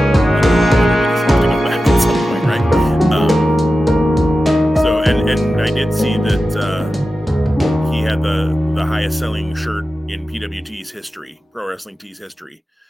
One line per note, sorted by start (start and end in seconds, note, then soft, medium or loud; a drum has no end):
0.00 0.12 C#2 loud
0.00 0.45 F#3 medium
0.00 0.13 A#3 loud
0.00 0.14 C#4 loud
0.00 0.18 C#4 loud
0.00 0.14 D#4 medium
0.00 0.15 F#4 medium
0.00 0.43 G#4 loud
0.00 0.44 A#4 loud
0.00 0.41 C#5 medium
0.00 0.41 F#5 medium
0.00 0.41 D#6 medium
0.13 0.41 G#1 loud
0.13 2.16 G#3 loud
0.13 0.37 A#3 medium
0.13 0.37 C#4 medium
0.13 0.37 D#4 medium
0.13 0.38 F#4 medium
0.13 0.38 C#5 medium
0.13 kick loud
0.13 open hi-hat medium
0.42 0.63 A#1 loud
0.42 0.63 A#2 loud
0.42 0.63 F3 loud
0.42 0.62 A#3 medium
0.42 0.63 C#4 loud
0.42 0.63 F4 loud
0.42 0.63 G#4 loud
0.42 2.70 A#4 medium
0.42 0.63 A#4 loud
0.42 2.70 G#5 medium
0.42 2.70 C#6 medium
0.42 kick loud
0.42 snare loud
0.42 crash medium
0.70 0.92 A#1 loud
0.70 0.91 A#3 loud
0.70 0.91 C#4 loud
0.70 0.91 F4 medium
0.70 0.92 G#4 loud
0.70 0.92 A#4 medium
0.70 kick loud
0.70 snare medium
1.27 1.49 A#1 loud
1.27 1.48 A#3 loud
1.27 1.48 C#4 loud
1.27 1.48 F4 loud
1.27 1.49 G#4 loud
1.27 1.49 C#5 loud
1.27 kick loud
1.27 snare loud
1.86 2.06 A#1 loud
1.86 2.06 A#3 loud
1.86 2.06 C#4 loud
1.86 2.06 F4 loud
1.86 2.07 G#4 loud
1.86 2.07 A#4 medium
1.86 kick loud
1.86 snare loud
1.86 crash medium
2.15 snare medium
2.31 high tom medium
2.44 mid tom loud
2.60 floor tom loud
2.72 3.14 D#2 medium
2.72 5.04 D#3 medium
2.72 3.00 F#3 soft
2.72 5.04 F#3 medium
2.72 2.80 A#3 medium
2.72 3.12 C#4 soft
2.72 5.04 C#4 medium
2.72 3.12 F4 medium
2.72 2.78 A#4 medium
2.72 kick loud
2.72 closed hi-hat medium
3.00 3.16 F#3 medium
3.00 3.17 F#4 medium
3.00 snare soft
3.00 closed hi-hat medium
3.16 4.72 D#2 medium
3.16 3.29 G#3 medium
3.16 3.29 G#4 medium
3.29 3.84 A#3 medium
3.29 3.85 A#4 medium
3.29 snare loud
3.29 clap medium
3.29 closed hi-hat medium
3.59 closed hi-hat medium
3.87 4.43 A#3 medium
3.87 4.48 A#4 medium
3.87 kick medium
3.87 closed hi-hat medium
4.17 kick medium
4.17 closed hi-hat medium
4.46 4.75 D#4 medium
4.46 4.74 D#5 medium
4.46 snare medium
4.46 clap medium
4.46 closed hi-hat medium
4.75 6.91 D#4 medium
4.75 6.90 D#5 medium
4.75 kick medium
4.75 closed hi-hat medium
5.06 5.50 G#1 medium
5.06 7.58 B2 medium
5.06 5.94 G#3 soft
5.06 5.95 A#3 soft
5.06 5.95 B3 soft
5.06 7.58 G#4 medium
5.06 7.58 A#4 medium
5.06 kick medium
5.06 closed hi-hat medium
5.37 closed hi-hat medium
5.54 7.23 G#1 medium
5.67 closed hi-hat medium
5.99 6.27 G#3 soft
5.99 6.27 A#3 soft
5.99 6.27 B3 soft
5.99 closed hi-hat medium
6.30 kick medium
6.30 snare soft
6.30 closed hi-hat medium
6.61 closed hi-hat soft
6.61 high tom medium
6.80 high tom soft
6.94 closed hi-hat medium
6.94 mid tom medium
7.27 7.58 C#2 medium
7.27 closed hi-hat soft
7.27 floor tom medium
7.46 floor tom medium
7.56 10.61 D#2 medium
7.56 10.61 D#3 soft
7.56 10.57 C#4 medium
7.56 10.61 C#4 soft
7.56 10.60 D#4 medium
7.56 10.61 F#4 medium
7.56 snare medium
7.56 floor tom medium
7.62 10.62 F#4 medium
7.62 10.65 A#4 medium